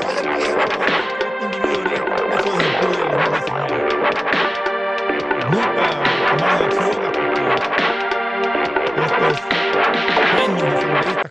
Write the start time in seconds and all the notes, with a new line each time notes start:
Already playing: G3 A#3 G4
0.02 G1 C5, kick, closed hi-hat
0.23 D2, closed hi-hat
0.45 closed hi-hat
0.56 G1
0.67 kick, closed hi-hat
0.70 closed hi-hat
0.74 closed hi-hat
0.88 snare, closed hi-hat
0.99 cross-stick
1.10 closed hi-hat
1.21 cross-stick, closed hi-hat
1.53 closed hi-hat
1.64 D2
1.75 kick, closed hi-hat
1.86 cross-stick
1.96 kick, closed hi-hat
2.07 G1, cross-stick
2.18 closed hi-hat
2.29 G1
2.39 kick, cross-stick, closed hi-hat
2.43 closed hi-hat
2.47 closed hi-hat
2.61 snare, closed hi-hat
2.72 F1
2.82 closed hi-hat
2.93 closed hi-hat
3.15 G1
3.26 closed hi-hat
3.47 G1 D5, kick, closed hi-hat
3.69 D2, closed hi-hat
3.90 closed hi-hat
4.01 G1
4.12 kick, closed hi-hat
4.16 closed hi-hat
4.19 closed hi-hat
4.34 snare, closed hi-hat
4.45 cross-stick
4.55 closed hi-hat
4.66 cross-stick, closed hi-hat
4.98 closed hi-hat
5.09 D2
5.20 kick, closed hi-hat
5.31 cross-stick
5.41 kick, closed hi-hat
5.52 F1, cross-stick
5.63 closed hi-hat
5.85 kick, cross-stick, closed hi-hat
5.88 closed hi-hat
5.92 closed hi-hat
6.06 snare, closed hi-hat
6.28 closed hi-hat
6.39 G1, closed hi-hat
6.60 G1
6.71 closed hi-hat
6.93 G1 F5, kick, closed hi-hat
7.14 D2, closed hi-hat
7.36 closed hi-hat
7.47 G1
7.57 kick, closed hi-hat
7.61 closed hi-hat
7.64 closed hi-hat
7.79 snare, closed hi-hat
7.90 cross-stick
8.01 closed hi-hat
8.11 cross-stick, closed hi-hat
8.44 closed hi-hat
8.55 D2
8.65 kick, closed hi-hat
8.76 cross-stick
8.87 kick, closed hi-hat
8.98 F1, cross-stick
9.08 closed hi-hat
9.30 kick, cross-stick, closed hi-hat
9.34 closed hi-hat
9.37 closed hi-hat
9.52 snare, closed hi-hat
9.73 G1, closed hi-hat
9.84 closed hi-hat
9.95 snare
10.09 snare
10.16 D2, closed hi-hat, zap
10.24 snare, closed hi-hat
10.38 G1 C4 C5 D5, kick, closed hi-hat
10.59 D2, closed hi-hat
10.81 closed hi-hat
10.92 G1
11.03 kick, closed hi-hat
11.06 closed hi-hat
11.10 closed hi-hat